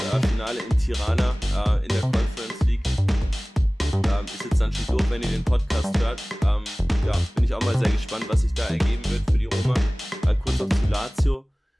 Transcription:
0.12 0.21 C3 loud
0.12 closed hi-hat medium
0.23 kick loud
0.23 snare loud
0.23 closed hi-hat medium
0.47 open hi-hat loud
0.60 cross-stick medium
0.60 closed hi-hat medium
0.71 1.02 C2 medium
0.71 kick loud
0.71 closed hi-hat medium
0.94 open hi-hat loud
1.07 1.16 E2 medium
1.07 closed hi-hat medium
1.18 kick loud
1.18 snare loud
1.18 closed hi-hat medium
1.31 closed hi-hat soft
1.42 1.61 G1 loud
1.42 open hi-hat loud
1.55 closed hi-hat medium
1.66 1.76 C2 loud
1.66 kick loud
1.66 closed hi-hat medium
1.90 2.00 G2 loud
1.90 cross-stick medium
1.90 open hi-hat loud
2.03 2.11 C3 loud
2.03 closed hi-hat medium
2.13 kick loud
2.13 snare loud
2.13 closed hi-hat medium
2.37 open hi-hat loud
2.50 cross-stick medium
2.50 closed hi-hat medium
2.61 kick loud
2.61 closed hi-hat medium
2.74 2.83 C2 soft
2.85 2.95 C2 loud
2.85 open hi-hat loud
2.98 3.15 G2 medium
2.98 closed hi-hat medium
3.08 kick loud
3.08 snare loud
3.08 closed hi-hat medium
3.21 3.30 G1 loud
3.21 kick medium
3.21 closed hi-hat soft
3.33 open hi-hat loud
3.45 closed hi-hat medium
3.56 3.66 G1 loud
3.56 kick loud
3.56 closed hi-hat medium
3.80 3.90 D2 loud
3.80 cross-stick medium
3.80 open hi-hat loud
3.93 4.01 G2 loud
3.93 closed hi-hat medium
4.04 kick loud
4.04 snare loud
4.04 closed hi-hat medium
4.27 open hi-hat loud
4.40 cross-stick medium
4.40 closed hi-hat medium
4.51 4.83 G1 medium
4.51 kick loud
4.51 closed hi-hat medium
4.75 open hi-hat loud
4.88 4.97 C2 medium
4.99 kick loud
4.99 snare loud
4.99 closed hi-hat medium
5.12 closed hi-hat soft
5.23 5.42 F1 loud
5.23 open hi-hat loud
5.36 closed hi-hat medium
5.47 5.57 G1 loud
5.47 kick loud
5.47 closed hi-hat medium
5.59 5.69 D2 soft
5.59 closed hi-hat soft
5.70 5.81 D2 loud
5.70 cross-stick medium
5.70 open hi-hat loud
5.83 5.92 G2 loud
5.83 closed hi-hat medium
5.94 kick loud
5.94 snare loud
5.94 closed hi-hat medium
6.18 open hi-hat loud
6.31 cross-stick medium
6.31 closed hi-hat soft
6.42 kick loud
6.42 closed hi-hat medium
6.66 open hi-hat loud
6.79 6.87 F1 medium
6.79 closed hi-hat soft
6.90 kick loud
6.90 snare loud
6.90 closed hi-hat medium
7.02 7.11 G2 loud
7.02 kick medium
7.02 closed hi-hat soft
7.13 7.23 F2 medium
7.13 open hi-hat loud
7.26 closed hi-hat soft
7.37 7.47 C2 loud
7.37 kick loud
7.37 closed hi-hat medium
7.61 7.71 G2 loud
7.61 cross-stick medium
7.61 open hi-hat loud
7.74 7.82 C3 loud
7.74 closed hi-hat medium
7.85 kick loud
7.85 snare loud
7.85 closed hi-hat medium
8.09 open hi-hat loud
8.22 cross-stick medium
8.22 closed hi-hat soft
8.32 8.64 C2 medium
8.32 kick loud
8.32 closed hi-hat medium
8.56 open hi-hat loud
8.69 8.78 E2 medium
8.69 closed hi-hat medium
8.80 kick loud
8.80 snare loud
8.80 closed hi-hat medium
8.93 closed hi-hat soft
9.04 9.23 G1 loud
9.04 open hi-hat loud
9.17 closed hi-hat medium
9.28 9.38 C2 loud
9.28 kick loud
9.28 closed hi-hat medium
9.41 9.49 G2 soft
9.51 9.61 G2 loud
9.51 cross-stick medium
9.51 open hi-hat loud
9.64 9.73 C3 loud
9.64 closed hi-hat medium
9.75 kick loud
9.75 snare loud
9.75 closed hi-hat medium
9.99 open hi-hat loud
10.12 cross-stick medium
10.12 closed hi-hat soft
10.23 kick loud
10.23 closed hi-hat medium
10.36 10.45 C2 soft
10.47 10.57 C2 loud
10.47 open hi-hat loud
10.60 10.77 G2 medium
10.60 closed hi-hat medium
10.71 kick loud
10.71 snare loud
10.71 closed hi-hat medium
10.84 10.92 G1 loud
10.84 kick medium
10.84 closed hi-hat soft
10.94 open hi-hat loud
11.07 closed hi-hat medium
11.18 11.28 G1 loud
11.18 kick loud
11.18 closed hi-hat medium

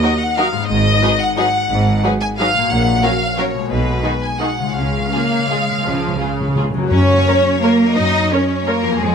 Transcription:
0.00 0.63 D#3 medium
0.00 0.12 F#3 medium
0.00 0.65 A#3 medium
0.00 0.60 D#4 medium
0.00 0.11 D#4 medium
0.00 0.53 F#4 soft
0.00 0.11 F#4 medium
0.00 0.19 D#5 medium
0.00 0.64 D#5 medium
0.04 0.12 A#4 medium
0.19 0.37 F#5 medium
0.37 0.46 F#3 medium
0.37 0.46 D#4 medium
0.37 0.45 F#4 medium
0.37 0.45 A#4 medium
0.37 0.70 F5 medium
0.52 2.64 G#2 medium
0.57 2.66 B3 medium
0.61 2.68 D#4 medium
0.66 2.70 D#5 medium
0.66 1.19 D#5 loud
0.70 0.97 G#1 medium
0.70 0.97 G#2 medium
1.02 1.10 F#3 medium
1.02 1.11 D#4 medium
1.02 1.11 G#4 medium
1.02 1.10 B4 medium
1.19 1.35 F#5 loud
1.36 1.45 F#3 medium
1.36 1.45 D#4 medium
1.36 1.46 G#4 medium
1.36 1.46 B4 medium
1.36 2.02 F#5 medium
1.69 1.97 G#1 medium
1.69 1.98 G#2 medium
2.04 2.12 F#3 medium
2.04 2.12 D#4 medium
2.04 2.13 G#4 medium
2.04 2.13 B4 medium
2.20 2.27 G#5 medium
2.38 2.47 F#3 medium
2.38 2.48 D#4 medium
2.38 2.48 G#4 medium
2.38 2.48 B4 medium
2.38 2.70 F5 loud
2.54 3.64 A#2 medium
2.58 3.66 A#3 medium
2.63 3.62 F#4 medium
2.67 2.97 A#1 medium
2.67 2.98 A#2 medium
2.67 3.71 C#5 soft
2.67 3.03 F#5 medium
3.03 3.11 F#3 medium
3.03 3.12 C#4 medium
3.03 3.11 F#4 medium
3.03 3.11 A#4 medium
3.03 3.38 F5 medium
3.37 3.45 F#3 medium
3.37 3.46 C#4 medium
3.37 3.46 F#4 medium
3.37 3.46 A#4 medium
3.37 3.72 C#5 medium
3.54 4.69 B2 medium
3.58 4.62 G#3 soft
3.63 4.73 F#4 soft
3.68 3.99 B1 medium
3.68 3.99 B2 medium
3.68 4.76 D#5 soft
3.72 4.22 B4 medium
4.03 4.12 D#3 soft
4.03 4.11 D#4 soft
4.03 4.12 F#4 medium
4.03 4.12 G#4 medium
4.23 4.41 G#5 medium
4.39 4.48 D#3 medium
4.39 4.48 D#4 medium
4.39 4.49 F#4 soft
4.39 4.50 G#4 medium
4.39 4.75 F#5 medium
4.59 6.84 C#3 soft
4.63 6.86 G#3 soft
4.68 6.89 F4 soft
4.72 6.86 C#5 soft
4.72 6.57 F5 medium
4.76 5.06 C#2 medium
4.76 4.82 C#3 soft
4.76 5.07 C#3 medium
4.83 4.90 C#3 soft
4.91 4.98 C#3 soft
4.99 5.06 C#3 soft
5.07 5.15 C#3 soft
5.12 5.23 C#3 soft
5.12 5.48 A#3 medium
5.12 5.21 F4 soft
5.12 5.20 G#4 soft
5.24 5.30 C#3 soft
5.31 5.38 C#3 soft
5.39 5.46 C#3 soft
5.48 5.55 C#3 soft
5.48 5.86 G#3 medium
5.48 5.59 F4 soft
5.48 5.58 G#4 medium
5.56 5.62 C#3 soft
5.64 5.69 C#3 soft
5.71 5.77 C#3 soft
5.78 5.85 C#3 soft
5.85 6.15 C#2 medium
5.85 6.15 C#3 medium
5.85 5.92 C#3 medium
5.85 6.21 F3 medium
5.93 5.99 C#3 soft
6.00 6.07 C#3 medium
6.08 6.14 C#3 medium
6.16 6.23 C#3 medium
6.20 6.73 C#3 medium
6.20 6.28 F4 soft
6.20 6.28 G#4 soft
6.24 6.31 C#3 medium
6.33 6.39 C#3 medium
6.40 6.47 C#3 medium
6.48 6.54 C#3 medium
6.56 6.61 C#3 medium
6.56 6.64 F4 soft
6.56 6.65 G#4 soft
6.62 6.69 C#3 medium
6.70 8.93 F#2 medium
6.70 6.76 C#3 medium
6.75 6.84 C#3 medium
6.75 6.91 F#3 soft
6.75 8.96 A#3 soft
6.83 8.98 F#4 soft
6.87 7.20 F#2 medium
6.87 7.41 F#2 medium
6.87 8.95 C#5 soft
6.87 7.58 C#5 medium
6.91 7.59 C#4 medium
6.91 7.59 C#5 medium
7.28 7.36 A#4 medium
7.28 7.37 C#5 soft
7.62 7.97 A#3 medium
7.62 7.97 A#4 medium
7.62 7.71 A#4 medium
7.62 7.97 A#4 medium
7.62 7.71 C#5 medium
7.95 8.25 F#2 medium
7.95 8.31 D#4 medium
7.95 8.30 D#5 medium
7.95 8.31 D#5 medium
8.31 8.67 C#4 medium
8.31 8.41 A#4 soft
8.31 8.67 C#5 medium
8.31 8.41 C#5 medium
8.67 9.01 A#3 medium
8.67 9.01 A#4 medium
8.67 8.75 A#4 medium
8.67 9.00 A#4 medium
8.67 8.76 C#5 medium
8.83 9.15 F2 medium
8.88 9.15 B3 soft
8.92 9.15 G#4 soft
8.97 9.15 F2 medium
8.97 9.15 G#4 medium
8.97 9.15 C#5 soft
9.02 9.15 G#3 medium

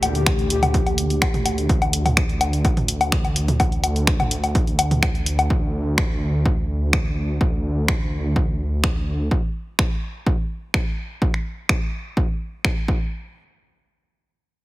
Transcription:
0.00 1.67 D2 medium
0.00 0.48 A#2 loud
0.00 0.48 A3 loud
0.00 0.48 G4 loud
0.00 closed hi-hat loud
0.00 downlifter medium
0.00 low woodblock medium
0.15 closed hi-hat soft
0.26 finger snap loud
0.26 kick loud
0.26 closed hi-hat soft
0.26 low woodblock medium
0.39 closed hi-hat soft
0.50 1.67 A#2 medium
0.50 1.67 A3 medium
0.50 1.67 G4 medium
0.50 closed hi-hat medium
0.63 closed hi-hat soft
0.63 mid tom medium
0.63 low woodblock medium
0.74 kick loud
0.74 closed hi-hat soft
0.87 closed hi-hat soft
0.87 low woodblock soft
0.98 closed hi-hat loud
1.10 closed hi-hat soft
1.22 finger snap loud
1.22 kick loud
1.22 closed hi-hat soft
1.22 low woodblock medium
1.34 closed hi-hat soft
1.34 mid tom medium
1.46 closed hi-hat medium
1.46 low woodblock medium
1.58 closed hi-hat soft
1.69 3.58 D2 medium
1.69 kick loud
1.69 closed hi-hat soft
1.82 closed hi-hat soft
1.82 low woodblock medium
1.93 closed hi-hat loud
2.06 closed hi-hat soft
2.06 mid tom medium
2.06 low woodblock medium
2.17 finger snap loud
2.17 kick loud
2.17 closed hi-hat soft
2.29 closed hi-hat soft
2.41 closed hi-hat medium
2.41 low woodblock medium
2.53 closed hi-hat soft
2.65 kick loud
2.65 closed hi-hat soft
2.65 low woodblock medium
2.77 closed hi-hat soft
2.77 mid tom medium
2.88 closed hi-hat loud
3.01 closed hi-hat soft
3.01 low woodblock medium
3.12 finger snap loud
3.12 kick loud
3.12 closed hi-hat soft
3.25 closed hi-hat soft
3.25 low woodblock medium
3.36 closed hi-hat medium
3.48 closed hi-hat soft
3.48 mid tom medium
3.60 5.48 D2 medium
3.60 kick loud
3.60 closed hi-hat soft
3.60 low woodblock medium
3.72 closed hi-hat soft
3.84 closed hi-hat loud
3.84 low woodblock medium
3.96 closed hi-hat soft
4.07 finger snap loud
4.07 kick loud
4.07 closed hi-hat soft
4.20 closed hi-hat soft
4.20 mid tom medium
4.20 low woodblock medium
4.31 closed hi-hat medium
4.44 closed hi-hat soft
4.44 low woodblock medium
4.55 kick loud
4.55 closed hi-hat soft
4.67 closed hi-hat soft
4.79 closed hi-hat loud
4.79 low woodblock medium
4.91 closed hi-hat soft
4.91 mid tom medium
5.03 finger snap loud
5.03 kick loud
5.03 closed hi-hat soft
5.03 low woodblock medium
5.15 closed hi-hat soft
5.26 closed hi-hat medium
5.39 closed hi-hat soft
5.39 low woodblock medium
5.50 7.38 D2 medium
5.50 kick loud
5.98 finger snap loud
5.98 kick loud
6.46 kick loud
6.93 finger snap loud
6.93 kick loud
7.41 9.29 D2 medium
7.41 kick loud
7.88 finger snap loud
7.88 kick loud
8.36 kick loud
8.84 finger snap loud
8.84 kick loud
9.31 kick loud
9.79 finger snap loud
9.79 kick loud
10.27 kick loud
10.74 finger snap loud
10.74 kick loud
11.22 kick loud
11.34 finger snap soft
11.69 finger snap loud
11.69 kick loud
12.17 kick loud
12.65 finger snap loud
12.65 kick loud
12.88 kick loud

